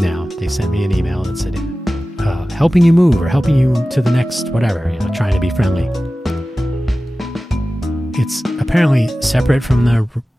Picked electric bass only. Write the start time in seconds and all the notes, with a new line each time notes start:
0.47 C#2
0.62 E2
0.93 B1
1.40 G#1
1.88 C#2
2.19 G#1
3.13 E2
3.44 B1
4.85 E2
5.00 G#2
5.32 C#2
5.79 B1
6.26 E2
6.57 B1
7.51 G#1
7.82 D#2
9.23 G#1
9.39 B1
9.71 F#1